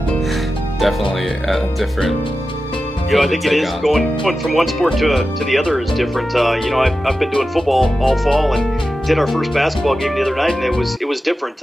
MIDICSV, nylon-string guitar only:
0, 0, Header, 1, 2, 480
1, 0, Start_track
1, 0, Key_signature, -2, "major"
1, 0, Tempo, 484653
1, 64, Time_signature, 4, 2, 24, 8
1, 10861, End_track
2, 0, Start_track
2, 0, Title_t, "Nylon-string guitar"
2, 0, Program_c, 0, 24
2, 70, Note_on_c, 0, 53, 54
2, 75, Note_on_c, 0, 63, 55
2, 78, Note_on_c, 0, 70, 51
2, 82, Note_on_c, 0, 72, 68
2, 750, Note_off_c, 0, 70, 0
2, 751, Note_off_c, 0, 63, 0
2, 754, Note_off_c, 0, 72, 0
2, 790, Note_on_c, 0, 63, 69
2, 796, Note_on_c, 0, 70, 64
2, 800, Note_on_c, 0, 72, 73
2, 1003, Note_off_c, 0, 53, 0
2, 1029, Note_on_c, 0, 48, 55
2, 1468, Note_off_c, 0, 63, 0
2, 1471, Note_off_c, 0, 70, 0
2, 1473, Note_off_c, 0, 72, 0
2, 1509, Note_on_c, 0, 63, 52
2, 1515, Note_on_c, 0, 70, 50
2, 1521, Note_on_c, 0, 72, 58
2, 1948, Note_off_c, 0, 63, 0
2, 1950, Note_off_c, 0, 70, 0
2, 1954, Note_off_c, 0, 72, 0
2, 1962, Note_off_c, 0, 48, 0
2, 1984, Note_on_c, 0, 62, 61
2, 1986, Note_on_c, 0, 58, 59
2, 1989, Note_on_c, 0, 69, 55
2, 1993, Note_on_c, 0, 72, 56
2, 2460, Note_off_c, 0, 62, 0
2, 2462, Note_off_c, 0, 69, 0
2, 2465, Note_off_c, 0, 72, 0
2, 2696, Note_on_c, 0, 62, 63
2, 2699, Note_on_c, 0, 69, 65
2, 2703, Note_on_c, 0, 72, 80
2, 2920, Note_off_c, 0, 58, 0
2, 2941, Note_on_c, 0, 53, 59
2, 3380, Note_off_c, 0, 62, 0
2, 3382, Note_off_c, 0, 72, 0
2, 3383, Note_off_c, 0, 69, 0
2, 3422, Note_on_c, 0, 62, 55
2, 3429, Note_on_c, 0, 69, 58
2, 3430, Note_on_c, 0, 72, 58
2, 3864, Note_off_c, 0, 62, 0
2, 3866, Note_off_c, 0, 69, 0
2, 3867, Note_off_c, 0, 72, 0
2, 3877, Note_off_c, 0, 53, 0
2, 3908, Note_on_c, 0, 58, 65
2, 3914, Note_on_c, 0, 48, 56
2, 3917, Note_on_c, 0, 63, 54
2, 3921, Note_on_c, 0, 67, 63
2, 4586, Note_off_c, 0, 58, 0
2, 4590, Note_off_c, 0, 63, 0
2, 4592, Note_off_c, 0, 67, 0
2, 4623, Note_on_c, 0, 62, 62
2, 4627, Note_on_c, 0, 67, 59
2, 4632, Note_on_c, 0, 72, 77
2, 4843, Note_off_c, 0, 48, 0
2, 4862, Note_on_c, 0, 58, 62
2, 5304, Note_off_c, 0, 62, 0
2, 5305, Note_off_c, 0, 67, 0
2, 5307, Note_off_c, 0, 72, 0
2, 5347, Note_on_c, 0, 62, 61
2, 5353, Note_on_c, 0, 67, 53
2, 5356, Note_on_c, 0, 72, 60
2, 5785, Note_off_c, 0, 62, 0
2, 5788, Note_off_c, 0, 67, 0
2, 5789, Note_off_c, 0, 72, 0
2, 5797, Note_off_c, 0, 58, 0
2, 5830, Note_on_c, 0, 58, 51
2, 5833, Note_on_c, 0, 62, 56
2, 5834, Note_on_c, 0, 69, 56
2, 5837, Note_on_c, 0, 72, 58
2, 6302, Note_off_c, 0, 62, 0
2, 6304, Note_off_c, 0, 69, 0
2, 6305, Note_off_c, 0, 72, 0
2, 6557, Note_on_c, 0, 62, 60
2, 6562, Note_on_c, 0, 69, 59
2, 6563, Note_on_c, 0, 72, 75
2, 6761, Note_off_c, 0, 58, 0
2, 6791, Note_on_c, 0, 53, 55
2, 7230, Note_off_c, 0, 62, 0
2, 7231, Note_off_c, 0, 72, 0
2, 7232, Note_off_c, 0, 69, 0
2, 7274, Note_on_c, 0, 62, 53
2, 7278, Note_on_c, 0, 69, 50
2, 7285, Note_on_c, 0, 72, 53
2, 7576, Note_off_c, 0, 62, 0
2, 7578, Note_off_c, 0, 69, 0
2, 7581, Note_off_c, 0, 72, 0
2, 7721, Note_off_c, 0, 53, 0
2, 7743, Note_on_c, 0, 55, 55
2, 7747, Note_on_c, 0, 58, 51
2, 7751, Note_on_c, 0, 65, 61
2, 7752, Note_on_c, 0, 69, 53
2, 8219, Note_off_c, 0, 58, 0
2, 8220, Note_off_c, 0, 65, 0
2, 8223, Note_off_c, 0, 69, 0
2, 8456, Note_on_c, 0, 58, 60
2, 8457, Note_on_c, 0, 65, 66
2, 8465, Note_on_c, 0, 69, 65
2, 8679, Note_off_c, 0, 55, 0
2, 8700, Note_on_c, 0, 50, 54
2, 9140, Note_off_c, 0, 58, 0
2, 9140, Note_off_c, 0, 65, 0
2, 9144, Note_off_c, 0, 69, 0
2, 9171, Note_on_c, 0, 58, 54
2, 9178, Note_on_c, 0, 65, 48
2, 9183, Note_on_c, 0, 69, 62
2, 9485, Note_off_c, 0, 58, 0
2, 9488, Note_off_c, 0, 65, 0
2, 9491, Note_off_c, 0, 69, 0
2, 9636, Note_off_c, 0, 50, 0
2, 9652, Note_on_c, 0, 51, 58
2, 9655, Note_on_c, 0, 55, 59
2, 9656, Note_on_c, 0, 62, 62
2, 9662, Note_on_c, 0, 65, 58
2, 10133, Note_off_c, 0, 55, 0
2, 10136, Note_off_c, 0, 62, 0
2, 10138, Note_off_c, 0, 65, 0
2, 10381, Note_on_c, 0, 55, 62
2, 10386, Note_on_c, 0, 62, 60
2, 10391, Note_on_c, 0, 65, 69
2, 10594, Note_off_c, 0, 51, 0
2, 10627, Note_on_c, 0, 46, 52
2, 10861, Note_off_c, 0, 46, 0
2, 10861, Note_off_c, 0, 55, 0
2, 10861, Note_off_c, 0, 62, 0
2, 10861, Note_off_c, 0, 65, 0
2, 10861, End_track
0, 0, End_of_file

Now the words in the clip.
definitely a different. You know, I think it is on. going, going from one sport to to the other is different. Uh, you know, I've I've been doing football all fall, and did our first basketball game the other night, and it was it was different.